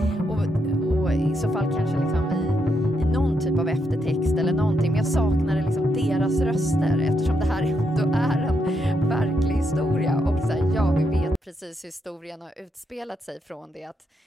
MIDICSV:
0, 0, Header, 1, 3, 480
1, 0, Start_track
1, 0, Key_signature, -6, "minor"
1, 0, Tempo, 705882
1, 12, Time_signature, 4, 2, 24, 8
1, 7721, End_track
2, 0, Start_track
2, 0, Title_t, "Analog synth pad"
2, 0, Program_c, 0, 89
2, 13, Note_on_c, 0, 51, 76
2, 13, Note_on_c, 0, 61, 69
2, 13, Note_on_c, 0, 66, 84
2, 7665, Note_off_c, 0, 51, 0
2, 7665, Note_off_c, 0, 66, 0
2, 7692, Note_on_c, 0, 63, 85
2, 7693, Note_on_c, 0, 53, 78
2, 7721, Note_off_c, 0, 53, 0
2, 7721, Note_off_c, 0, 61, 0
2, 7721, Note_off_c, 0, 63, 0
2, 7721, End_track
3, 0, Start_track
3, 0, Title_t, "Analog synth bass"
3, 0, Program_c, 1, 38
3, 12, Note_on_c, 1, 39, 81
3, 66, Note_off_c, 1, 39, 0
3, 132, Note_on_c, 1, 54, 74
3, 222, Note_off_c, 1, 54, 0
3, 252, Note_on_c, 1, 44, 75
3, 341, Note_off_c, 1, 44, 0
3, 371, Note_on_c, 1, 46, 97
3, 486, Note_off_c, 1, 46, 0
3, 492, Note_on_c, 1, 46, 79
3, 546, Note_off_c, 1, 46, 0
3, 612, Note_on_c, 1, 39, 97
3, 726, Note_off_c, 1, 39, 0
3, 732, Note_on_c, 1, 39, 77
3, 821, Note_off_c, 1, 39, 0
3, 851, Note_on_c, 1, 51, 76
3, 941, Note_off_c, 1, 51, 0
3, 971, Note_on_c, 1, 46, 83
3, 1025, Note_off_c, 1, 46, 0
3, 1091, Note_on_c, 1, 49, 73
3, 1181, Note_off_c, 1, 49, 0
3, 1212, Note_on_c, 1, 46, 73
3, 1326, Note_off_c, 1, 46, 0
3, 1332, Note_on_c, 1, 49, 78
3, 1386, Note_off_c, 1, 49, 0
3, 1452, Note_on_c, 1, 39, 83
3, 1506, Note_off_c, 1, 39, 0
3, 1572, Note_on_c, 1, 54, 71
3, 1662, Note_off_c, 1, 54, 0
3, 1692, Note_on_c, 1, 44, 75
3, 1782, Note_off_c, 1, 44, 0
3, 1812, Note_on_c, 1, 46, 97
3, 1926, Note_off_c, 1, 46, 0
3, 1932, Note_on_c, 1, 46, 80
3, 1986, Note_off_c, 1, 46, 0
3, 2051, Note_on_c, 1, 39, 100
3, 2166, Note_off_c, 1, 39, 0
3, 2172, Note_on_c, 1, 39, 74
3, 2261, Note_off_c, 1, 39, 0
3, 2292, Note_on_c, 1, 51, 77
3, 2382, Note_off_c, 1, 51, 0
3, 2411, Note_on_c, 1, 46, 83
3, 2465, Note_off_c, 1, 46, 0
3, 2532, Note_on_c, 1, 49, 72
3, 2621, Note_off_c, 1, 49, 0
3, 2652, Note_on_c, 1, 46, 78
3, 2766, Note_off_c, 1, 46, 0
3, 2773, Note_on_c, 1, 49, 79
3, 2826, Note_off_c, 1, 49, 0
3, 2892, Note_on_c, 1, 39, 81
3, 2946, Note_off_c, 1, 39, 0
3, 3013, Note_on_c, 1, 54, 74
3, 3102, Note_off_c, 1, 54, 0
3, 3132, Note_on_c, 1, 44, 75
3, 3222, Note_off_c, 1, 44, 0
3, 3252, Note_on_c, 1, 46, 105
3, 3366, Note_off_c, 1, 46, 0
3, 3373, Note_on_c, 1, 46, 82
3, 3426, Note_off_c, 1, 46, 0
3, 3492, Note_on_c, 1, 39, 98
3, 3606, Note_off_c, 1, 39, 0
3, 3612, Note_on_c, 1, 39, 77
3, 3701, Note_off_c, 1, 39, 0
3, 3733, Note_on_c, 1, 51, 70
3, 3822, Note_off_c, 1, 51, 0
3, 3852, Note_on_c, 1, 46, 82
3, 3906, Note_off_c, 1, 46, 0
3, 3972, Note_on_c, 1, 49, 76
3, 4062, Note_off_c, 1, 49, 0
3, 4092, Note_on_c, 1, 46, 75
3, 4206, Note_off_c, 1, 46, 0
3, 4212, Note_on_c, 1, 49, 76
3, 4266, Note_off_c, 1, 49, 0
3, 4333, Note_on_c, 1, 39, 81
3, 4386, Note_off_c, 1, 39, 0
3, 4452, Note_on_c, 1, 54, 76
3, 4542, Note_off_c, 1, 54, 0
3, 4572, Note_on_c, 1, 44, 79
3, 4662, Note_off_c, 1, 44, 0
3, 4692, Note_on_c, 1, 46, 101
3, 4806, Note_off_c, 1, 46, 0
3, 4813, Note_on_c, 1, 46, 84
3, 4866, Note_off_c, 1, 46, 0
3, 4933, Note_on_c, 1, 39, 98
3, 5047, Note_off_c, 1, 39, 0
3, 5053, Note_on_c, 1, 39, 77
3, 5142, Note_off_c, 1, 39, 0
3, 5172, Note_on_c, 1, 51, 76
3, 5262, Note_off_c, 1, 51, 0
3, 5292, Note_on_c, 1, 46, 83
3, 5346, Note_off_c, 1, 46, 0
3, 5412, Note_on_c, 1, 49, 75
3, 5502, Note_off_c, 1, 49, 0
3, 5533, Note_on_c, 1, 46, 74
3, 5647, Note_off_c, 1, 46, 0
3, 5653, Note_on_c, 1, 49, 73
3, 5706, Note_off_c, 1, 49, 0
3, 5772, Note_on_c, 1, 39, 80
3, 5826, Note_off_c, 1, 39, 0
3, 5893, Note_on_c, 1, 54, 79
3, 5982, Note_off_c, 1, 54, 0
3, 6012, Note_on_c, 1, 44, 77
3, 6101, Note_off_c, 1, 44, 0
3, 6131, Note_on_c, 1, 46, 100
3, 6246, Note_off_c, 1, 46, 0
3, 6252, Note_on_c, 1, 46, 83
3, 6306, Note_off_c, 1, 46, 0
3, 6371, Note_on_c, 1, 39, 100
3, 6486, Note_off_c, 1, 39, 0
3, 6491, Note_on_c, 1, 39, 77
3, 6581, Note_off_c, 1, 39, 0
3, 6612, Note_on_c, 1, 51, 77
3, 6702, Note_off_c, 1, 51, 0
3, 6733, Note_on_c, 1, 46, 80
3, 6786, Note_off_c, 1, 46, 0
3, 6852, Note_on_c, 1, 49, 74
3, 6941, Note_off_c, 1, 49, 0
3, 6972, Note_on_c, 1, 39, 77
3, 7062, Note_off_c, 1, 39, 0
3, 7092, Note_on_c, 1, 46, 77
3, 7182, Note_off_c, 1, 46, 0
3, 7212, Note_on_c, 1, 42, 83
3, 7301, Note_off_c, 1, 42, 0
3, 7332, Note_on_c, 1, 39, 99
3, 7446, Note_off_c, 1, 39, 0
3, 7453, Note_on_c, 1, 51, 73
3, 7506, Note_off_c, 1, 51, 0
3, 7572, Note_on_c, 1, 39, 71
3, 7626, Note_off_c, 1, 39, 0
3, 7692, Note_on_c, 1, 37, 80
3, 7721, Note_off_c, 1, 37, 0
3, 7721, End_track
0, 0, End_of_file